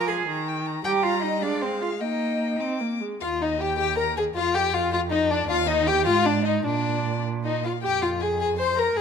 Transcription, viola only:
Already playing: F3
0.27 D#3
0.85 G3
1.42 G#3
2.00 A#3
2.61 C4
2.80 A#3
3.01 G#3
3.20 F4
3.41 D#4
3.60 G4
3.78 G4
3.97 A#4
4.17 G#4
4.36 F4
4.55 G4
4.73 F4
4.92 F4
5.11 D#4
5.31 D4
5.48 F4
5.68 D#4
5.88 G4
6.06 F4
6.25 D4
6.45 D#4
6.64 D4
7.45 D#4
7.64 F4
7.83 G4
8.02 F4
8.22 G#4
8.40 G#4
8.59 C5
8.77 A#4
8.96 G#4

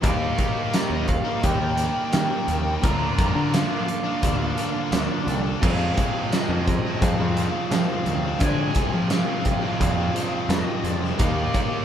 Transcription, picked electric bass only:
0.03 D#2
0.90 D#2
1.44 D#2
1.61 D#2
2.14 D#3
2.48 D#2
2.83 D2
3.18 F2
3.35 D3
4.23 D2
4.92 D2
5.27 C2
5.63 F2
6.49 F2
7.02 F2
7.20 F2
7.71 F3
8.06 D2
8.41 D3
8.76 C2
8.94 F3
9.80 F2
10.49 F2
10.84 F2
11.19 D#2

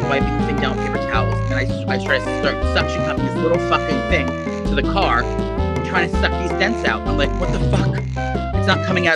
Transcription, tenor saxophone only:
0.02 B3
0.40 A#3
0.77 C4
0.95 F4
2.08 D#4
2.26 G4
2.63 G4
3.18 D#4
3.37 D#4
3.55 F4
5.03 B3
5.21 G3
5.58 C4
5.95 B3
6.14 C4
6.50 C4
6.68 A3

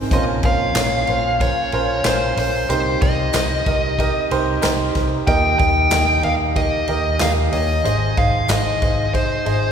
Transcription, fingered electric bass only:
0.12 A#1
0.44 A#1
0.75 A#1
1.08 A#1
1.73 A#1
2.05 A#1
2.37 A#1
2.69 C2
3.02 C2
3.34 C2
3.66 C2
4.31 C2
4.64 C2
4.95 C2
5.28 D#2
5.60 D#2
5.93 D#2
6.25 D#2
6.89 D#2
7.22 D#2
7.53 D#2
7.85 G#1
8.18 G#1
8.49 G#1
8.82 G#1
9.46 G#1

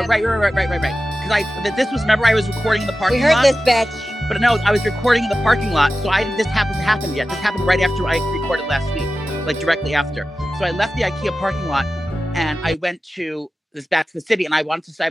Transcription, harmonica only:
0.54 G5
0.84 A5
1.67 G5
1.96 F#5
2.71 E5
3.09 D5
3.37 E5
3.65 F#5
5.07 G5
6.17 D5 F#5 A5
6.45 G5
7.29 E5 G5 B5
7.56 B5
10.39 C6
10.54 A5
11.09 D5
11.23 C5
11.50 D5

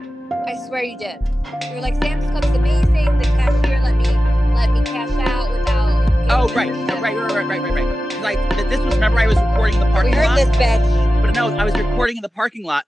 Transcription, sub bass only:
1.21 D1
1.85 D1
2.42 A1
3.23 A1
5.09 D1
5.67 A1
7.70 D1
8.34 D1
8.91 A1
9.72 A1
11.58 D1

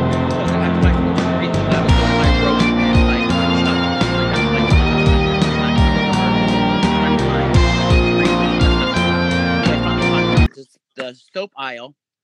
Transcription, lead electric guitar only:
Already playing: C5
1.89 A#4
2.24 C5
2.59 D5
2.93 D#5
3.30 F5
4.34 D5
4.71 D#5
5.76 A#4
7.56 C5
7.90 D#5
8.60 F5
8.94 G5
9.63 F5
9.99 D5
10.35 D#5

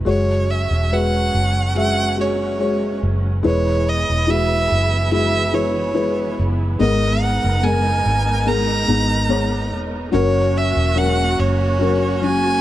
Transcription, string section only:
0.06 F#3 G#3 C#4
3.45 E3 B3 E4 G#4
6.80 G#3 D#4 A#4
10.13 A#3 C#4 F#4

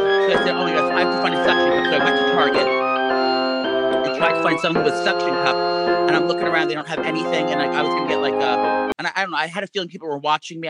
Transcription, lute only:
Already playing: G3 A#3 G4 D#5
0.35 F3
0.90 G#3 F4 C5
1.44 G#3 F4 C5
1.99 C#3 G#3 F4 C5
2.55 C3
3.10 F4 C5
3.65 C3
4.21 E3 E4 C5
4.76 F3
5.32 G#3 F4 C5
5.87 G#3 F4 C5
6.41 G#3 F4 C5
6.98 F3
7.53 F4 C5
8.08 G#2
8.64 D#4 C5

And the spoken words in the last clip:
So I said, Oh my gosh, I have to find a suction cup. So I went to Target and tried to find something with suction cup. And I'm looking around, they don't have anything. And like I was gonna get like a and I, I don't know, I had a feeling people were watching me.